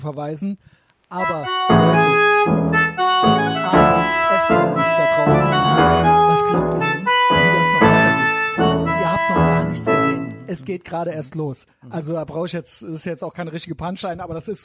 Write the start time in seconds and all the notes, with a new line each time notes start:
1.19 E4 E5
1.44 F#4 F#5
1.69 A1 A2 E3 A3 C#4 G#4
1.93 G#4 G#5
2.46 E1 E2 E3 A3 C#4 G#4
2.73 A4 A5
2.98 F#4 F#5
3.22 A1 A2 E3 A3 C#4 G#4
3.38 G#5
3.46 F#5
3.55 E5
3.65 F#5
3.73 D2 D3 F3 D4 E4 A4 E5
4.49 A1 A2 F3 D4 E4 F4 A4 F5
4.76 E4 E5
5.26 D2 D3 F3 D4 E4 A4 E5
5.34 D5
5.39 E4 E5
5.51 D2 F#4 F#5
5.58 C#2
5.64 D2
5.71 D#2
5.77 E2 E3 B3 D4 G#4
6.03 G#4 G#5
6.54 B1 B2 E3 B3 D4 G#4
6.81 A4 A5
7.06 B4 B5
7.30 E2 E3 B3 D4 G#4
7.81 A1 A2 E3 A3 C#4 A4 A5
8.57 E1 E2 E3 A3 C#4 F#4 A4 F#5
8.86 E4 E5
9.34 E2 E3 B3 D4 G#4
9.86 A1 C#4 E4 A4 E5